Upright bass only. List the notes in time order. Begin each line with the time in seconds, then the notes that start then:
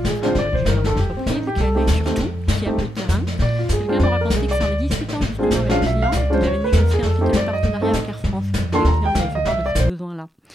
0.04 A1
0.35 G#1
0.65 G1
0.96 F1
1.13 muted upright bass stroke
1.26 A1
1.56 C2
1.87 D#2
2.18 F2
2.47 G2
2.65 muted upright bass stroke
2.78 A2
3.08 F2
3.39 A#2
3.69 G2
3.99 F2
4.30 C2
4.60 D2
4.90 A1
5.20 G#1
5.51 A#1
5.81 B1
6.12 C#2
6.42 D2
6.72 E2
7.03 F2
7.33 F#2
7.63 G2
7.93 A2
8.24 G2
8.54 F2
8.84 D#2
9.15 D2
9.45 C2
9.75 A#1